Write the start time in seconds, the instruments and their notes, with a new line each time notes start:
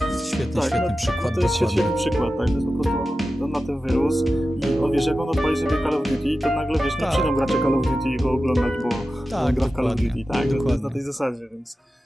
Already playing: fingered electric bass C2, tine electric piano F3 C4 D#4 A#4
0.00 steel pan D#5
0.19 closed hi-hat
0.33 fingered electric bass D#2, snare, closed hi-hat
0.69 steel pan F5, closed hi-hat
1.03 fingered electric bass F2, kick, closed hi-hat
1.08 steel pan D5
1.40 steel pan A#4, kick, closed hi-hat
1.74 fingered electric bass F#1, tine electric piano F3 D4 D#4 C5, snare, closed hi-hat
1.78 steel pan A#4
2.12 steel pan A4, kick, closed hi-hat
2.34 muted fingered electric bass stroke
2.45 fingered electric bass G1, tine electric piano G3 A#3 C#4 F4, kick, closed hi-hat
2.83 steel pan A#4, kick, closed hi-hat
3.06 closed hi-hat
3.19 fingered electric bass F1, snare, closed hi-hat
3.55 closed hi-hat
3.88 fingered electric bass F#1, tine electric piano F#3 C4 E4 A#4, kick, closed hi-hat
4.26 kick, closed hi-hat
4.61 fingered electric bass A#1, tine electric piano C3 F#3 E4 G#4 C#5, snare, closed hi-hat
4.97 tine electric piano F#5, closed hi-hat
5.19 muted fingered electric bass stroke
5.32 fingered electric bass F1, tine electric piano F3 C4 D#4 G#4, kick, closed hi-hat
5.37 steel pan D5
5.66 steel pan D5, closed hi-hat
5.70 steel pan D#5, kick
5.91 muted fingered electric bass stroke, closed hi-hat
6.05 fingered electric bass G1, snare, closed hi-hat
6.41 steel pan F5, closed hi-hat
6.74 fingered electric bass G#1, kick, closed hi-hat
6.80 steel pan D5
7.12 steel pan C5, kick, closed hi-hat
7.45 fingered electric bass A#1, tine electric piano F3 C4 D#4 A#4, snare, closed hi-hat
7.50 steel pan C5
7.84 steel pan A#4, kick, closed hi-hat
8.17 fingered electric bass E1, tine electric piano E3 B3 D4 G#4, kick, closed hi-hat
8.55 steel pan B4, kick, closed hi-hat
8.91 fingered electric bass F#1, snare, closed hi-hat
9.26 open hi-hat
9.47 kick
9.60 fingered electric bass G#1, kick, closed hi-hat
9.97 kick, closed hi-hat
10.31 fingered electric bass A#1, tine electric piano E3 B3 D4 G#4, snare, closed hi-hat
10.69 kick, closed hi-hat